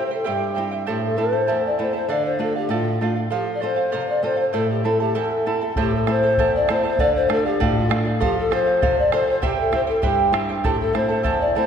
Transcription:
Already playing: C3 C4 E4 G4 C5 E5
0.06 C5
0.11 E4 A4 C5 G5
0.24 G2 E4 G4 C5 E5 G5
0.55 C4 E4 G4 C5 E5 G5
0.71 E4 C5 G5
0.86 A2 E4 G4 A4 C5 E5 A5
1.04 A4
1.16 A3 C4 E4 A4 C5 E5 A5
1.32 E4 A4 A5
1.47 E2 E4 A4 C5 E5 A5
1.66 D5
1.78 A3 C4 E4 A4 C5 E5 A5
1.93 E4 A4 C5 A5
2.09 D3 A4 D5 F5
2.25 C5
2.39 A3 D4 F4 A4 D5 F5
2.55 G4 D5 F5
2.69 A2 F4 A4 D5 F5
3.01 A3 D4 F4 A4 D5 F5
3.16 D5 F5
3.30 F3 G4 A4 C5 F5
3.54 D5
3.60 C4 F4 A4 C5 F5
3.76 C5 F5
3.92 C3 A4 C5 F5
4.09 D5
4.23 C4 F4 A4 C5 F5
4.36 C5 F5
4.53 A2 E4 A4 C5 E5 A5
4.70 G4
4.84 A3 C4 E4 A4 E5 A5
5.00 E4 G4 A4 A5
5.15 E2 E4 A4 C5 E5 A5
5.46 A3 C4 E4 A4 E5 A5
5.61 E4 A4 A5
5.76 A2 E4 G4 A4 C5 E5 A5, bombo low
5.95 A4
6.07 A3 C4 E4 A4 C5 E5 A5, bombo rim
6.23 E4 A4 A5
6.38 E2 E4 A4 C5 E5 A5, bombo low
6.55 D5
6.68 A3 C4 E4 A4 C5 E5 A5, bombo rim
6.83 E4 A4 C5 A5
6.99 D3 A4 D5 F5, bombo low
7.15 C5
7.29 A3 D4 F4 A4 D5 F5, bombo rim
7.46 G4 D5 F5
7.60 A2 F4 A4 D5 F5, bombo low
7.68 G4
7.78 F4
7.89 A3 D4 F4 A4 D5 F5, bombo rim
8.05 D5 F5
8.20 F3 G4 A4 C5 F5, bombo low
8.39 A4
8.51 C4 F4 A4 C5 F5, bombo rim
8.66 C5 F5
8.82 C3 A4 C5 F5, bombo low
8.98 D5
9.12 C4 F4 A4 C5 F5, bombo rim
9.27 C5 F5
9.42 C3 E4 G4 C5 E5 G5, bombo low
9.55 C5
9.60 A4
9.72 C4 E4 G4 C5 E5 G5, bombo rim, bombo low
9.87 E4 A4 C5 G5
10.02 G2 E4 G4 C5 E5 G5, bombo low
10.32 C4 E4 G4 C5 E5 G5, bombo rim
10.49 E4 C5 G5
10.64 A2 E4 G4 A4 C5 E5 A5, bombo low
10.79 A4
10.93 A3 C4 E4 A4 C5 E5 A5, bombo rim
11.08 E4 A4 A5
11.23 E2 E4 A4 C5 E5 A5, bombo low
11.40 D5
11.55 A3 C4 E4 A4 C5 E5 A5

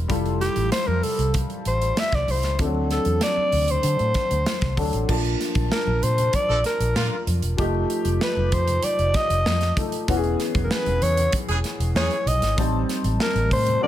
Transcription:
0.08 F1 G3 E4 F4 A4, kick, closed hi-hat
0.25 closed hi-hat, muted conga
0.41 G4, snare, closed hi-hat
0.56 A1, closed hi-hat, high conga
0.72 C5, muted fingered electric bass stroke, snare, closed hi-hat
0.87 F2 A#4, high conga
1.03 A4, open hi-hat, low conga
1.18 C2, closed hi-hat, low conga
1.34 kick, closed hi-hat, muted conga, high conga
1.50 closed hi-hat
1.65 A1 C5, closed hi-hat
1.82 closed hi-hat
1.96 E5, snare, closed hi-hat, muted conga, high conga
2.12 C2 D5, kick, snare, closed hi-hat
2.28 C2 C5, open hi-hat, high conga, low conga
2.43 C#2, snare, closed hi-hat
2.58 D2 F3 C4 D4 A4, kick, closed hi-hat
2.65 F#3
2.75 muted conga
2.90 A4, snare, closed hi-hat
3.05 E2, closed hi-hat, high conga
3.21 D5, snare, closed hi-hat
3.37 high conga
3.52 D2, open hi-hat, low conga
3.68 C5, closed hi-hat, low conga
3.83 D3, closed hi-hat, muted conga, high conga
3.99 A2, closed hi-hat, muted conga
4.14 kick, snare, closed hi-hat, high conga
4.31 D2, closed hi-hat
4.46 snare, closed hi-hat, high conga
4.61 C2, kick, snare, closed hi-hat
4.77 D2 F#3 C4 D4 A4, kick, open hi-hat, high conga, low conga
4.93 A1, closed hi-hat
5.08 A#1 F3 A#3 D4 A5, kick, crash
5.24 closed hi-hat
5.40 snare, closed hi-hat
5.55 A#1, kick, closed hi-hat, high conga
5.72 A#4, snare
5.87 A#1, muted conga, high conga
6.02 A#2 C5, closed hi-hat, low conga
6.18 closed hi-hat, low conga
6.33 D5, kick, closed hi-hat, high conga
6.48 A#1 F3 D4 A4, muted conga
6.64 A#4, snare, closed hi-hat
6.80 A#1, closed hi-hat
6.95 A#2 D3 A#3 F4, snare, muted conga, high conga
7.13 muted conga
7.27 F2, closed hi-hat, high conga, low conga
7.42 E1, closed hi-hat
7.57 F1 F3 A3 D#4 G4, kick, closed hi-hat, muted conga
7.75 muted conga
7.90 closed hi-hat
8.05 F1, closed hi-hat, high conga
8.21 B4, snare
8.36 F1, muted conga, high conga
8.52 F2 C5, kick, closed hi-hat, low conga
8.68 closed hi-hat, low conga
8.83 D5, closed hi-hat, muted conga, high conga
8.99 F1, closed hi-hat, muted conga
9.14 D#5, kick, snare, closed hi-hat
9.30 F1, closed hi-hat
9.46 F2, snare, muted conga, high conga
9.61 snare, closed hi-hat, muted conga
9.77 F3 A3 D#4 A4, kick, closed hi-hat, high conga, low conga
9.92 closed hi-hat
10.08 E1 E3 B3 C#4 F#4, kick, closed hi-hat
10.17 G#4
10.24 closed hi-hat, muted conga
10.39 snare, closed hi-hat
10.55 E1, kick, closed hi-hat, high conga
10.64 A#4
10.71 B4, snare
10.86 E1, closed hi-hat, high conga
11.02 E2 C#5, closed hi-hat, low conga
11.17 closed hi-hat, low conga
11.32 kick, closed hi-hat, high conga
11.48 E1 E3 C#4 G#4, closed hi-hat, muted conga
11.64 snare, closed hi-hat
11.79 E1, closed hi-hat
11.95 E2 E3 C#4 G#4 C#5, snare, muted conga, high conga
12.11 closed hi-hat
12.26 B1 D#5, closed hi-hat, high conga, low conga
12.41 G#1, snare, closed hi-hat
12.57 A1 G3 C4 D#4 A5, kick, closed hi-hat, muted conga
12.89 snare, closed hi-hat
13.04 A1, closed hi-hat, high conga
13.20 A#4, snare
13.35 A1, closed hi-hat, muted conga, high conga
13.51 A2 C5, kick, open hi-hat, low conga
13.67 closed hi-hat, low conga
13.81 F#3 C4 D4 A#4 D5

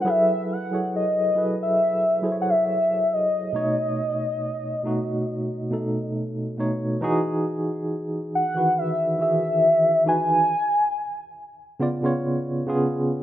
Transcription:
0.02 F#3 E4 F#5
0.06 G#4 A4 B4 E5
0.52 F#5
0.71 F#3 E4 G#4 A4 C#5
0.96 D#5
1.35 F#3 E4 G#4 A4 B4
1.63 E5
2.22 F#3 E4 G#4 A4 C5
2.32 C#5
2.41 F#5
2.50 E5
3.13 D#5
3.53 B2 A3 D#4 C#5
4.83 B2 A3 D#4 F#4
5.70 B2 A3 D#4 A4
6.57 B2 A3 D#4 C#5
7.01 E3 D#4 F#4 G#4
8.35 F#5
8.55 D#3 E3 F#4 B4
8.78 E5
9.19 D#3 E3 F#4 G#4 E5
10.05 E3 D#4 F#4 B4 G#5
11.80 C#3 B3 F4 D5
12.03 C#3 B3 F4 C#5
12.66 C#3 B3 F4 G#4

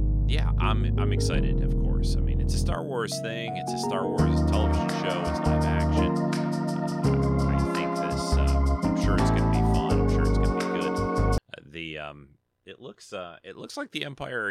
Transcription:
Already playing: G#1 C#3 F#3 G#3 A#3 D#4
0.62 A#3 F#4
0.97 C4 G#4
1.18 C#4 A#4
1.31 E1 C#3 F#3 G#3 B3
1.35 E4
3.12 E5
3.48 F#5
3.68 A#3 F#4 G#5
3.83 B3 G#4 A#5
4.04 D#4 B4
4.17 D#2 D#3 F#3 A#3 C#4 D#4 F4 D#5 F5 A#5, shaker
4.37 shaker
4.53 shaker
4.73 shaker
4.89 finger snap, shaker
5.10 shaker
5.25 D#2, shaker
5.45 D#2, shaker
5.61 shaker
5.80 shaker
5.97 D#3 F#3 A#3 C#4 F4, shaker
6.16 shaker
6.33 finger snap, shaker
6.52 shaker
6.68 shaker
6.88 shaker
7.03 C#2 F3 G#3 C4 C#4 F4 G#4 C6, shaker
7.22 shaker
7.39 shaker
7.59 shaker
7.75 finger snap, shaker
7.96 shaker
8.11 C#2, shaker
8.30 C#2, shaker
8.47 shaker
8.66 shaker
8.82 G#1 F3 G#3 C4 C#4 D#4, shaker
9.01 G#1, shaker
9.18 A1 E3 A3 B3 C#4 E4 G4 A4 A5 B5, finger snap, shaker
9.38 shaker
9.54 F#5, shaker
9.74 shaker
9.89 G#1 F#3 A#3 C#4 D#4 F#4 G#4 A#4 F#5 C#6, shaker
10.09 shaker
10.25 shaker
10.45 shaker
10.60 finger snap, shaker
10.81 shaker
10.96 G#1, shaker
11.16 G#1, shaker
11.33 shaker

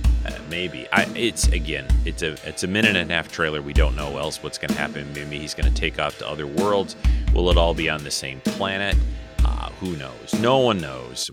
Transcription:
0.04 kick, ride
0.29 snare
0.51 ride
0.96 snare, ride
1.42 kick, ride
1.90 kick, ride
2.37 ride
2.83 snare, ride
3.29 ride
3.76 kick, ride
3.99 snare, ride
4.23 ride
4.69 snare, ride
5.15 ride
5.63 kick, ride
6.10 ride
6.57 snare, ride
7.04 kick, ride
7.28 kick
7.51 kick, ride
7.76 snare
7.99 ride
8.45 snare, ride
8.91 kick, ride
9.39 kick, ride
9.85 ride
10.33 snare, ride
10.79 ride

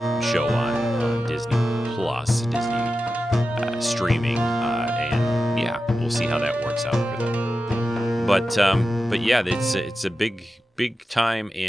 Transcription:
Already playing: A#2 D#4 D#5
0.23 D4 D5
0.48 A#2, frame drum, darbuka dum
0.74 C4, darbuka tek, frame drum
1.00 A#3 A#4
1.25 darbuka tek, frame drum
1.51 A#2 A3 A4, frame drum, darbuka dum
1.77 darbuka tek
1.85 D#4
1.91 darbuka ka
2.02 darbuka tek
2.15 darbuka ka
2.28 A#2, darbuka dum, frame drum
2.54 F4 F5, darbuka tek, frame drum
2.64 F4
2.70 F4
2.79 F4
2.86 F4
2.93 F4
2.99 F4
3.06 F4, darbuka tek, frame drum
3.15 F4
3.30 A#2 D#4 D#5 F5, darbuka dum, frame drum
3.57 A#2 D#4, darbuka ka
3.83 D4 D5, darbuka ka
4.09 A#2, darbuka dum, frame drum
4.35 F4 F5, darbuka tek, frame drum
4.86 F4, darbuka tek, frame drum
5.11 A#2 D#4 F5, frame drum, darbuka dum
5.16 D#5
5.63 D5 D#5
5.88 A#2, frame drum, darbuka dum
6.14 D4 D5, darbuka tek, frame drum
6.23 D4
6.30 D4
6.39 D4
6.46 D4
6.54 D4
6.62 D4
6.66 D4, darbuka tek, frame drum
6.76 D4
6.92 A#2 C4 C5, frame drum, darbuka dum
7.18 A#2 A#3 A#4, darbuka ka
7.26 C4
7.34 A#3
7.46 A4
7.69 A#2 A#3, frame drum, darbuka dum
7.73 A#4
7.96 darbuka tek, frame drum
8.23 darbuka ka
8.48 darbuka tek, frame drum
8.73 A#2, frame drum, darbuka dum
9.00 darbuka tek
9.13 darbuka ka
9.25 darbuka tek
9.38 darbuka ka
9.50 C3 C4 C5, frame drum, darbuka dum

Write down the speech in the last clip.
show on on Disney Plus, Disney uh, streaming, uh, and yeah, we'll see how that works out for them. But um, but yeah, it's it's a big big time